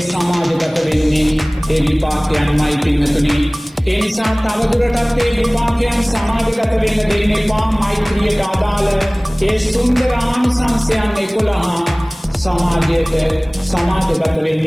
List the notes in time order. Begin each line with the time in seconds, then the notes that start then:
Already playing: D#1
0.10 snare, closed hi-hat, shaker
0.20 D#1, snare, open hi-hat, high woodblock, shaker
0.33 snare, closed hi-hat, shaker
0.44 snare
0.60 snare
0.76 snare
0.92 D#1, kick, closed hi-hat, crash, shaker
1.16 open hi-hat, shaker
1.29 closed hi-hat, shaker
1.39 F1, kick, clap, closed hi-hat, shaker
1.52 closed hi-hat
1.63 D#1, open hi-hat, high woodblock, shaker
1.76 closed hi-hat, shaker
1.87 kick, closed hi-hat, high woodblock, shaker
2.00 closed hi-hat
2.11 F#1, open hi-hat, shaker
2.24 closed hi-hat, shaker
2.35 kick, clap, closed hi-hat, shaker
2.48 D#1, closed hi-hat, high woodblock
2.58 open hi-hat, shaker
2.71 closed hi-hat, shaker
2.82 kick, closed hi-hat, shaker
2.95 D#1
3.06 open hi-hat, shaker
3.19 closed hi-hat, shaker
3.30 kick, clap, closed hi-hat, shaker
3.43 closed hi-hat
3.54 open hi-hat, high woodblock, shaker
3.67 closed hi-hat, shaker
3.77 kick, closed hi-hat, shaker
3.91 closed hi-hat
4.01 open hi-hat, high woodblock, shaker
4.14 closed hi-hat, shaker
4.25 kick, clap, closed hi-hat, shaker
4.38 closed hi-hat, high woodblock
4.49 open hi-hat, shaker
4.62 D#1, closed hi-hat, shaker
4.73 D#1, kick, closed hi-hat, shaker
4.97 open hi-hat, shaker
5.10 closed hi-hat, shaker
5.20 F1, kick, clap, closed hi-hat, shaker
5.33 closed hi-hat
5.44 D#1, open hi-hat, high woodblock, shaker
5.57 closed hi-hat, shaker
5.68 kick, closed hi-hat, high woodblock, shaker
5.81 closed hi-hat
5.92 F#1, open hi-hat, shaker
6.05 closed hi-hat, shaker
6.16 kick, clap, closed hi-hat, shaker
6.29 D#1, closed hi-hat, high woodblock
6.39 open hi-hat, shaker
6.53 closed hi-hat, shaker
6.63 kick, closed hi-hat, shaker
6.76 D#1
6.87 open hi-hat, shaker
7.00 closed hi-hat, shaker
7.11 kick, clap, closed hi-hat, shaker
7.24 D#1, closed hi-hat
7.35 open hi-hat, high woodblock, shaker
7.48 D#1, closed hi-hat, shaker
7.58 kick, closed hi-hat, shaker
7.72 closed hi-hat
7.82 open hi-hat, high woodblock, shaker
7.95 D#1, closed hi-hat, shaker
8.06 kick, clap, closed hi-hat, shaker
8.19 D#1, closed hi-hat, high woodblock
8.30 open hi-hat, shaker
8.43 closed hi-hat, shaker
8.54 D#1, kick, closed hi-hat, shaker
8.77 open hi-hat, shaker
8.91 closed hi-hat, shaker
9.01 F1, kick, clap, closed hi-hat, shaker
9.14 closed hi-hat
9.25 D#1, open hi-hat, high woodblock, shaker
9.38 closed hi-hat, shaker
9.49 kick, closed hi-hat, high woodblock, shaker
9.62 closed hi-hat
9.73 F#1, open hi-hat, shaker
9.86 closed hi-hat, shaker
9.97 kick, clap, closed hi-hat, shaker
10.10 D#1, closed hi-hat, high woodblock
10.21 open hi-hat, shaker
10.34 closed hi-hat, shaker
10.44 kick, closed hi-hat, shaker
10.57 D#1
10.68 open hi-hat, shaker
10.81 closed hi-hat, shaker
10.92 kick, clap, closed hi-hat, shaker
11.05 closed hi-hat
11.16 open hi-hat, high woodblock, shaker
11.29 closed hi-hat, shaker
11.39 kick, closed hi-hat, shaker
11.53 closed hi-hat
11.63 open hi-hat, high woodblock, shaker
11.76 closed hi-hat, shaker
11.87 kick, clap, closed hi-hat, shaker
12.00 closed hi-hat, high woodblock
12.11 open hi-hat, shaker
12.24 D#1, closed hi-hat, shaker
12.35 D#1, kick, closed hi-hat, shaker
12.58 open hi-hat, shaker
12.71 closed hi-hat, shaker
12.82 F1, kick, clap, closed hi-hat, shaker
12.95 closed hi-hat
13.06 D#1, open hi-hat, high woodblock, shaker
13.19 closed hi-hat, shaker
13.30 kick, closed hi-hat, high woodblock, shaker
13.43 closed hi-hat
13.54 F#1, open hi-hat, shaker
13.67 closed hi-hat, shaker
13.77 kick, clap, closed hi-hat, shaker
13.91 D#1, closed hi-hat, high woodblock
14.01 open hi-hat, shaker
14.14 closed hi-hat, shaker
14.25 kick, closed hi-hat, shaker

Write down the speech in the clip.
සමාජගත වෙන්නේ ඒ විපාකයන් මයි පින්නතුනී එනිසා තවදුරටත් ඒ විපාකයන් සමාජගත වෙන්න දෙන්න එපා. මෛත්‍රියට අදාළ ඒ සුන්දර ආනිසංසයන් එකොළහා සමාජයට සමාජගත වෙන්න